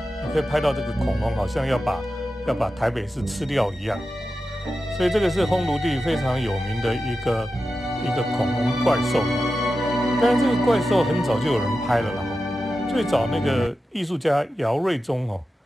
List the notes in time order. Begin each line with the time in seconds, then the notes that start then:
Already playing: B1 E5 F#6 G6, impact
0.24 B3 D4 F#4 B4 D5
0.98 B1 B2 C#5
1.36 B4
1.73 B3 D4 F#4 B4
2.48 B3 D4 F#4 B4
3.21 G1 G2 A#6
3.93 A#3 D4 G4 D5 B6
4.68 A#3 D4 G4 D5 E5
5.41 G1 G2 F#5
6.13 A#3 D4 G4 D5 G5
6.85 A#3 D4 G4 D5
7.58 B1 B2 B3 D4 D5 F#5 F#6 B6
8.68 D6
9.04 C#6
9.78 B5
10.87 A#5
11.24 B5
11.98 G1 G2 A#3 D4 D5 G5
12.72 F#5
13.46 E5